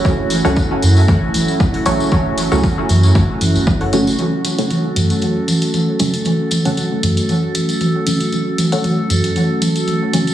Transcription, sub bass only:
X:1
M:4/4
L:1/16
Q:"Swing 16ths" 1/4=116
K:F#m
V:1 name="Sub bass" clef=bass
F,,,3 C,, z2 F,,2 A,,,2 F,,, z3 A,,, z | F,,,3 C,, z2 F,,2 z3 F,,,4- F,,, | z16 | z16 |
z16 |]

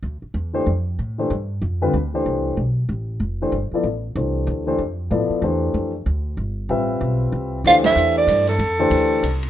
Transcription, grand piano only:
X:1
M:3/4
L:1/8
Q:"Swing" 1/4=189
K:Ddor
V:1 name="Grand piano"
z3 [E,A,DGc] z2 | z [E,A,DGc] z3 [D,G,CFB] | z [E,A,DGc]3 z2 | z3 [E,A,DGc] z [F,B,EAd] |
z2 [E,A,DGc]3 [E,A,DGc] | z2 [F,B,EAd]2 [E,A,DGc]2- | [E,A,DGc] z4 z | [G,CFBe]4- [G,CFBe] z |
[E,A,DGc]4- [E,A,DGc] z | z [E,A,DGc]3 z2 |]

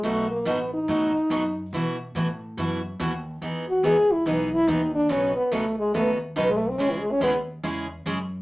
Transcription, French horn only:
X:1
M:4/4
L:1/16
Q:"Swing" 1/4=142
K:Bmix
V:1 name="French horn"
A,2 ^A,2 B,2 D8- D2 | z16 | z2 F2 G2 E2 D2 E2 D2 =D2 | C2 B,2 A,2 G,2 A,2 z3 G, A, =C |
C E, G, C B,2 z8 z2 |]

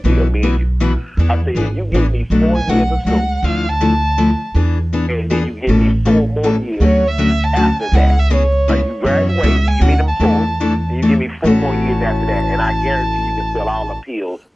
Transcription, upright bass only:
X:1
M:3/4
L:1/8
Q:"Swing" 1/4=160
K:A
V:1 name="Upright bass" clef=bass
B,,,6 | E,,2 G,,,2 A,,,2 | B,,,2 B,,,2 C,,2 | D,,6 |
E,,6 | A,,,6 | D,,6 | C,,6 |
F,,2 C,,2 D,,2 | E,,6 | A,,,6- | A,,,6 |]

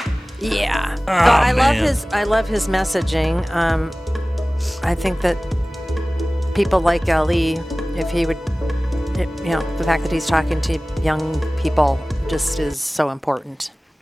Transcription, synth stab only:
X:1
M:4/4
L:1/16
Q:"Swing 16ths" 1/4=132
K:Bm
V:1 name="Synth stab"
[DEAc]3 [DEAc] [DEAB]2 [DEAe]4- [DEAe] [DEAc] z2 [DEAc]2 | [DEAc]3 [DEAc] [DEAc]2 [DEAc] z3 [DEAd]4 z2 | [E^GAB]3 [EGAB] [EGAB]2 [EGA^d]4- [EGAd] [EGAB] z2 [EGAB]2 | [E^GAB]3 [EGAB] [EGAB]2 [EGAB] z3 [EGAc]6 |
[DEAc]3 [DEAc] [DEAB]2 [DEAe]4- [DEAe] [DEAc] z2 [DEAc]2 | [DEAc]3 [DEAc] [DEAc]2 [DEAc] z3 [DEAd]4 z2 | [E^GAB]3 [EGAB] [EGAB]2 [EGA^d]4- [EGAd] [EGAB] z2 [EGAB]2 |]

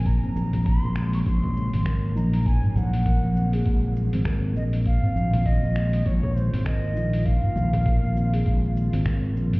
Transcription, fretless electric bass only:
X:1
M:4/4
L:1/16
Q:"Swing 16ths" 1/4=100
K:Gblyd
V:1 name="Fretless electric bass" clef=bass
B,,, z B,,,3 B,,,3 B,,,3 A,,,3 B,,,2- | B,,, z B,,,3 B,,,3 B,,,3 A,,,3 B,,,2- | B,,, z B,,,3 B,,,3 B,,,3 A,,,3 B,,,2- | B,,, z B,,,3 B,,,3 B,,,3 A,,,3 B,,,2 |]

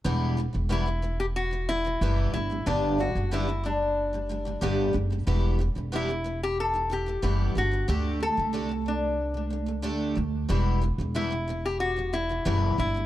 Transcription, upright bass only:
X:1
M:4/4
L:1/16
Q:1/4=92
K:Em
V:1 name="Upright bass" clef=bass
E,,,3 E,,,8- E,,, F,,,2 G,,,2 | G,,,3 F,,,8- F,,, G,,,2 F,,,2 | E,,,3 E,,,8- E,,, F,,,2 G,,,2 | D,,3 C,,8- C,, D,,2 D,,2 |
E,,,3 E,,,8- E,,, F,,,2 G,,,2 |]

